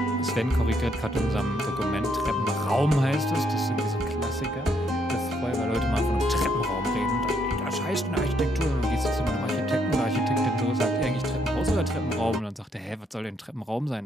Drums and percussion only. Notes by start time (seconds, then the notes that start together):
0.06 high bongo, maracas
0.28 high bongo, high timbale, low timbale, claves, maracas
0.51 high timbale, maracas
0.72 high bongo, maracas
0.93 high bongo, high timbale, claves, maracas
1.15 high bongo, low bongo, high timbale, low timbale, maracas
1.38 high bongo, maracas
1.59 high bongo, high timbale, claves, maracas
1.82 high timbale, maracas
2.04 high bongo, low timbale, maracas
2.26 high bongo, high timbale, maracas
2.47 high bongo, high timbale, claves, maracas
2.70 high bongo, maracas
2.91 high bongo, low bongo, high timbale, low timbale, maracas
3.13 high bongo, high timbale, claves, maracas
3.34 high bongo, high timbale, maracas
3.57 high bongo, maracas
3.78 high bongo, high timbale, low timbale, claves, maracas
4.01 high timbale, maracas
4.22 high bongo, maracas
4.44 high bongo, high timbale, claves, maracas
4.66 high bongo, low bongo, high timbale, low timbale, maracas
4.88 high bongo, maracas
5.10 high bongo, high timbale, claves, maracas
5.31 high timbale, maracas
5.53 high bongo, low timbale, maracas
5.75 high bongo, high timbale, maracas
5.96 high bongo, high timbale, claves, maracas
6.20 high bongo, maracas
6.41 high bongo, low bongo, high timbale, low timbale, maracas
6.63 high bongo, high timbale, claves, maracas
6.85 high bongo, high timbale, maracas
7.08 high bongo, maracas
7.29 high bongo, high timbale, low timbale, claves, maracas
7.51 high timbale, maracas
7.73 high bongo, maracas
7.94 high bongo, high timbale, claves, maracas
8.17 high bongo, low bongo, high timbale, maracas
8.39 high bongo, low timbale, maracas
8.61 high bongo, high timbale, claves, maracas
8.83 high timbale, maracas
9.05 high bongo, low timbale, maracas
9.27 high timbale, maracas
9.49 high bongo, high timbale, claves, maracas
9.72 maracas
9.93 high bongo, low bongo, high timbale, low timbale, maracas
10.15 high timbale, claves, maracas
10.37 high bongo, maracas
10.58 high bongo, high timbale, maracas
10.80 high bongo, high timbale, low timbale, claves, maracas
11.02 high bongo, maracas
11.24 high bongo, high timbale, maracas
11.46 high bongo, high timbale, claves, maracas
11.68 high bongo, low bongo, low timbale, maracas
11.90 high timbale, maracas
12.11 high bongo, high timbale, claves, maracas
12.33 high timbale, maracas